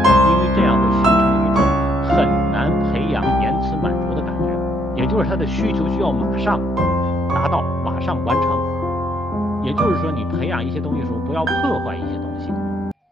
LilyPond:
<<
  \new Staff \with { instrumentName = "Grand piano" } { \time 12/8 \key f \minor \tempo 4. = 38 <c'' c'''>4 <e'' e'''>8 <des'' des'''>8 <f' f''>4 <g' g''>2~ <g' g''>8 r8 | <c'' c'''>8 <des'' des'''>4 <c'' c'''>4. <d'' d'''>4. <g'' g'''>4. | }
  \new Staff \with { instrumentName = "Grand piano" } { \clef bass \time 12/8 \key f \minor c,8 <g bes e'>8 <g bes e'>8 des,8 <f aes>8 <f aes f'>8 c,8 <f c' f'>8 <f c' f'>8 c,8 <g c' e'>8 <g c' e'>8 | f,8 c8 c'8 aes'8 f'8 aes8 f,8 f8 b8 g'8 d'8 g8 | }
>>